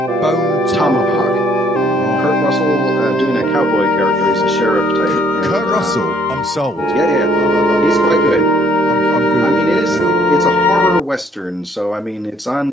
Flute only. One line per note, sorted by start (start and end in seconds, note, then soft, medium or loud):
0.09 0.52 F5 medium
0.50 1.35 G5 medium
1.34 1.77 G#5 medium
1.76 3.01 G5 medium
3.42 4.74 A#5 medium
4.73 5.58 D#6 medium
5.57 6.00 D6 medium
5.98 6.40 C6 medium
6.38 6.76 A#5 medium
6.77 7.17 G#5 medium
7.15 7.98 A#5 medium
7.96 8.35 C6 medium
8.36 9.55 A#5 medium
9.99 11.00 A#5 loud